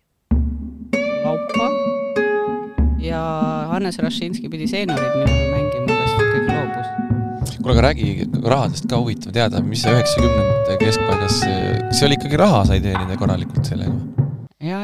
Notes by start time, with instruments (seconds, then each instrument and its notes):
0.31 taiko, taiko high
0.50 taiko high
0.62 taiko high
0.81 taiko high
0.93 mandolin D5, taiko high
1.12 taiko high
1.24 taiko high
1.43 taiko high
1.49 mandolin D5
1.54 mandolin C#5, taiko high
1.74 taiko high
1.86 taiko high
2.16 mandolin G#4, taiko high
2.36 taiko high
2.48 taiko high
2.67 taiko high
2.78 taiko, taiko high
2.98 taiko high
3.10 taiko high
3.29 taiko high
3.41 taiko high
3.60 taiko high
3.72 taiko high
4.03 taiko high
4.33 taiko high
4.64 taiko high
4.89 mandolin F#5
4.95 mandolin D5, taiko high
5.13 taiko high
5.25 mandolin C#5, taiko, taiko low-mid, taiko high
5.56 taiko low-mid
5.87 mandolin A4, taiko low-mid, taiko high
6.05 taiko low-mid
6.17 mandolin G#4, taiko low-mid
6.37 taiko high
6.48 mandolin F#4, taiko low-mid, taiko high
6.98 taiko high
7.10 taiko low-mid, taiko high
7.41 taiko low-mid
7.60 taiko high
7.72 taiko, taiko mid, taiko high
8.03 taiko mid
8.22 taiko high
8.34 taiko mid, taiko high
8.52 taiko mid
8.65 taiko mid
8.84 taiko high
8.95 taiko mid, taiko high
9.46 taiko high
9.57 taiko mid, taiko high
9.84 mandolin D5 F#5, taiko mid
10.18 mandolin C#5, taiko, taiko low-mid, taiko high
10.37 taiko low-mid
10.50 taiko low-mid
10.80 mandolin A4, taiko low-mid, taiko high
10.99 taiko low-mid
11.12 mandolin G#4, taiko low-mid
11.30 taiko low-mid, taiko high
11.42 mandolin F#4, taiko low-mid, taiko high
11.60 taiko low-mid
11.72 taiko low-mid
11.91 taiko low-mid, taiko high
12.03 taiko low-mid, taiko high
12.34 taiko low-mid
12.53 taiko high
12.64 taiko, taiko low-mid, taiko mid, taiko high
12.95 taiko rim
13.14 taiko high
13.26 taiko low-mid, taiko mid, taiko high
13.57 taiko low-mid, taiko mid
13.75 taiko high
13.87 taiko low-mid, taiko mid, taiko high
14.18 taiko low-mid, taiko mid